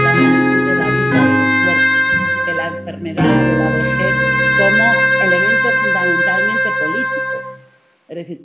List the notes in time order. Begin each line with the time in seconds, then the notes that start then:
Already playing: F1 G#4
0.13 F3
0.18 C4 D#4
0.24 G#4
0.78 C2 G#4
1.11 G#1 C4 D#4 G#4 C5
2.12 G2
3.18 C2 D#3
3.23 A#3 C5
3.29 D4